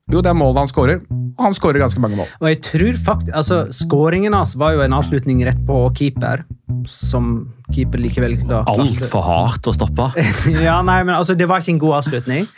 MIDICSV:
0, 0, Header, 1, 3, 480
1, 0, Start_track
1, 0, Tempo, 672646
1, 61, Time_signature, 4, 2, 24, 8
1, 7868, End_track
2, 0, Start_track
2, 0, Title_t, "Fingered electric bass"
2, 0, Program_c, 0, 33
2, 65, Note_on_c, 0, 35, 116
2, 262, Note_off_c, 0, 35, 0
2, 306, Note_on_c, 0, 35, 85
2, 416, Note_off_c, 0, 35, 0
2, 552, Note_on_c, 0, 40, 90
2, 660, Note_off_c, 0, 40, 0
2, 791, Note_on_c, 0, 47, 75
2, 900, Note_off_c, 0, 47, 0
2, 1272, Note_on_c, 0, 42, 80
2, 1381, Note_off_c, 0, 42, 0
2, 1993, Note_on_c, 0, 40, 105
2, 2191, Note_off_c, 0, 40, 0
2, 2236, Note_on_c, 0, 40, 101
2, 2345, Note_off_c, 0, 40, 0
2, 2478, Note_on_c, 0, 44, 87
2, 2587, Note_off_c, 0, 44, 0
2, 2717, Note_on_c, 0, 52, 95
2, 2827, Note_off_c, 0, 52, 0
2, 3093, Note_on_c, 0, 42, 83
2, 3178, Note_off_c, 0, 42, 0
2, 3334, Note_on_c, 0, 40, 80
2, 3419, Note_off_c, 0, 40, 0
2, 3439, Note_on_c, 0, 38, 86
2, 3573, Note_off_c, 0, 38, 0
2, 3573, Note_on_c, 0, 40, 76
2, 3658, Note_off_c, 0, 40, 0
2, 3814, Note_on_c, 0, 40, 77
2, 3899, Note_off_c, 0, 40, 0
2, 3922, Note_on_c, 0, 35, 112
2, 4228, Note_off_c, 0, 35, 0
2, 4400, Note_on_c, 0, 47, 101
2, 4508, Note_off_c, 0, 47, 0
2, 4776, Note_on_c, 0, 47, 96
2, 4859, Note_off_c, 0, 47, 0
2, 5015, Note_on_c, 0, 35, 80
2, 5209, Note_off_c, 0, 35, 0
2, 5490, Note_on_c, 0, 38, 86
2, 5575, Note_off_c, 0, 38, 0
2, 5595, Note_on_c, 0, 33, 108
2, 5704, Note_off_c, 0, 33, 0
2, 5726, Note_on_c, 0, 34, 93
2, 5812, Note_off_c, 0, 34, 0
2, 5830, Note_on_c, 0, 35, 122
2, 6138, Note_off_c, 0, 35, 0
2, 6315, Note_on_c, 0, 47, 94
2, 6423, Note_off_c, 0, 47, 0
2, 6688, Note_on_c, 0, 47, 109
2, 6772, Note_off_c, 0, 47, 0
2, 6927, Note_on_c, 0, 38, 100
2, 7122, Note_off_c, 0, 38, 0
2, 7506, Note_on_c, 0, 38, 100
2, 7616, Note_off_c, 0, 38, 0
2, 7645, Note_on_c, 0, 34, 96
2, 7729, Note_off_c, 0, 34, 0
2, 7748, Note_on_c, 0, 35, 109
2, 7868, Note_off_c, 0, 35, 0
2, 7868, End_track
3, 0, Start_track
3, 0, Title_t, "Muted fingered electric bass strokes"
3, 1168, Note_on_c, 9, 29, 45
3, 1240, Note_off_c, 9, 29, 0
3, 2960, Note_on_c, 9, 29, 45
3, 3031, Note_off_c, 9, 29, 0
3, 4642, Note_on_c, 9, 29, 47
3, 4713, Note_off_c, 9, 29, 0
3, 4881, Note_on_c, 9, 29, 50
3, 4952, Note_off_c, 9, 29, 0
3, 6553, Note_on_c, 9, 29, 45
3, 6624, Note_off_c, 9, 29, 0
3, 6794, Note_on_c, 9, 29, 52
3, 6866, Note_off_c, 9, 29, 0
3, 7868, End_track
0, 0, End_of_file